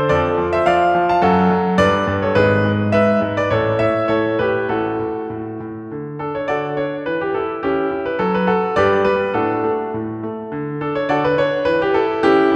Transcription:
0.09 0.37 F2 medium
0.09 0.36 F3 medium
0.09 0.49 A4 medium
0.09 0.48 D5 loud
0.37 0.65 F3 medium
0.53 0.66 C5 medium
0.53 0.66 E5 medium
0.66 0.93 F3 medium
0.66 1.06 D5 medium
0.66 1.04 F5 loud
0.95 1.21 F3 medium
1.09 1.22 F5 medium
1.09 1.23 A5 medium
1.22 1.49 F#2 medium
1.22 1.49 F#3 medium
1.22 1.75 F#4 medium
1.22 1.79 A4 loud
1.50 1.78 F#3 medium
1.78 2.06 G2 medium
1.78 2.19 B4 medium
1.78 2.04 D5 loud
2.07 2.35 G2 medium
2.22 2.36 A4 medium
2.22 2.36 C#5 medium
2.35 2.63 G#1 medium
2.35 2.62 G#2 medium
2.35 2.89 G#4 medium
2.35 2.70 B4 loud
2.64 2.92 G#2 medium
2.92 3.20 G#2 medium
2.92 3.33 B4 medium
2.92 3.18 E5 loud
3.21 3.49 G#2 medium
3.37 3.50 B4 medium
3.37 3.51 D5 medium
3.50 3.79 A1 medium
3.50 3.78 A2 medium
3.50 3.78 A4 medium
3.50 3.77 C#5 medium
3.79 4.07 A2 medium
3.79 4.07 C#5 medium
3.79 4.09 E5 medium
4.08 4.38 A2 medium
4.08 4.37 A4 medium
4.08 4.36 C#5 medium
4.39 4.68 A2 medium
4.39 4.68 G4 medium
4.39 4.67 B4 medium
4.69 4.99 A1 medium
4.69 4.98 A2 medium
4.69 5.57 F#4 medium
4.69 5.24 A4 medium
5.00 5.28 A2 soft
5.30 5.59 A2 medium
5.60 5.90 A2 medium
5.91 6.19 D3 soft
6.19 6.48 D4 soft
6.19 6.34 A4 medium
6.35 6.49 C#5 medium
6.48 6.77 D3 soft
6.48 6.76 F#4 medium
6.48 6.76 A4 medium
6.48 6.66 D5 medium
6.77 7.05 D4 soft
6.77 6.94 C#5 medium
7.06 7.34 E3 medium
7.06 7.21 B4 medium
7.21 7.35 G4 medium
7.34 7.62 E4 soft
7.34 7.51 A4 medium
7.63 7.91 E3 medium
7.63 8.03 C#4 medium
7.63 7.89 E4 medium
7.63 8.05 G4 medium
7.91 8.19 E4 medium
8.06 8.20 B4 medium
8.19 8.47 F#3 medium
8.19 8.34 A4 medium
8.35 8.49 B4 medium
8.47 8.76 F#4 medium
8.47 8.74 A4 medium
8.76 9.05 G2 medium
8.76 9.04 G4 medium
8.76 9.03 B4 medium
8.76 9.05 D5 loud
9.05 9.34 G3 medium
9.05 9.32 B4 loud
9.34 9.63 A2 medium
9.34 9.90 D4 medium
9.34 9.90 F#4 medium
9.34 9.70 A4 medium
9.63 9.93 A3 medium
9.94 10.23 A2 medium
10.23 10.52 A3 medium
10.52 10.80 D3 medium
10.81 11.09 D4 medium
10.81 10.96 A4 medium
10.95 11.10 C#5 medium
11.09 11.37 D3 medium
11.09 11.23 F#4 medium
11.09 11.23 A4 medium
11.09 11.24 D5 medium
11.24 11.39 B4 medium
11.38 11.66 D4 medium
11.38 11.67 C#5 medium
11.65 11.94 E3 medium
11.65 11.81 B4 loud
11.82 11.96 G4 medium
11.94 12.22 E4 medium
11.94 12.23 A4 medium
12.23 12.51 E3 medium
12.23 12.55 C#4 medium
12.23 12.50 E4 medium
12.23 12.55 G4 loud
12.52 12.55 E4 medium

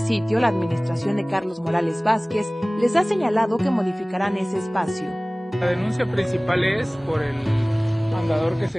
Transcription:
0.00 0.70 A2 medium
0.00 1.66 E4 medium
0.39 1.64 B4 medium
0.70 1.01 B2 medium
1.01 1.34 C#3 medium
1.66 3.56 E3 medium
1.66 2.94 G#4 medium
2.30 3.56 B4 medium
2.62 3.55 G#3 medium
2.96 3.56 G#4 medium
3.59 5.49 F#3 medium
3.59 4.86 F#4 medium
4.24 5.49 B4 medium
4.55 5.49 A3 medium
4.87 5.49 F#4 medium
5.52 6.81 B2 medium
5.52 7.43 F#4 medium
6.17 7.43 C#5 medium
6.49 6.82 D#3 medium
6.81 7.14 C#3 medium
7.14 7.45 B2 medium
7.46 8.42 A2 medium
7.46 8.69 E4 medium
8.11 8.69 B4 medium
8.43 8.69 B2 medium

